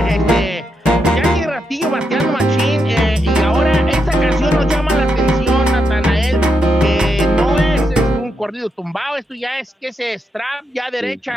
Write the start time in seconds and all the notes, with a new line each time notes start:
Already playing: A#1 A#2 A#3
0.10 G#2 G#3, high conga, maracas
0.19 D#3 G3 A3
0.27 A#1 A#2 F3 G#3 A#3, low bongo, high conga, high timbale, maracas
0.85 A#1 A#2 F3 G#3 A#3, low bongo, high conga, high timbale, maracas
1.04 D#2 A#2 D#3 G3 A#3, low bongo, high conga, high timbale, maracas
1.23 D#2 A#2 D#3 G3 A#3, low bongo, high conga, high timbale, maracas
1.82 G3 A#3 C4, high bongo, high conga, maracas
2.00 high bongo, high conga, high timbale, maracas
2.11 G3 A#3 C4
2.20 high bongo, high conga, high timbale, low timbale, maracas
2.40 G#2 G3 A#3 C4, high bongo, maracas
2.58 high bongo, high conga, high timbale, maracas
2.78 high bongo, high conga, maracas
2.97 C#2, high bongo, low bongo, high conga, high timbale, low timbale, maracas
3.16 high conga, maracas
3.26 G3 A#3 C4
3.35 F3 C4 D#4, high bongo, high conga, high timbale, maracas
3.54 F3 C4 D#4, high bongo, high conga, maracas
3.74 high bongo, high conga, high timbale, low timbale, maracas
3.93 G#1, high conga, low conga, high timbale, maracas
4.12 F3 C4 D#4, high bongo, high conga, maracas
4.31 high bongo, high conga, high timbale, maracas
4.41 F3 C4 D#4
4.51 G#1, high bongo, low bongo, high conga, low timbale, maracas
4.70 high bongo, high timbale, maracas
4.89 G3 A#3 C4, high bongo, high conga, maracas
5.08 high bongo, high conga, high timbale, maracas
5.18 G3 A#3 C4
5.28 high bongo, high conga, high timbale, low timbale, maracas
5.46 C2 G3 A#3 C4, high bongo, maracas
5.66 high bongo, high conga, high timbale, maracas
5.85 high bongo, high conga, maracas
6.04 C#2, high bongo, low bongo, high conga, high timbale, low timbale, maracas
6.23 maracas
6.33 G3 A#3 D#4
6.42 F3 C4 D#4, high bongo, high conga, high timbale, maracas
6.61 F3 C4 D#4, high bongo, high conga, maracas
6.81 high bongo, high conga, high timbale, low timbale, maracas
6.99 G#1, high conga, low conga, high timbale, maracas
7.19 F3 C4 D#4, high bongo, high conga, maracas
7.38 high conga, high timbale, maracas
7.48 F3 C4 D#4
7.58 G#1, low bongo, high conga, maracas
7.77 low bongo, low timbale, maracas
7.96 G#1 G3 A#3 C4, low bongo, low conga, low timbale, maracas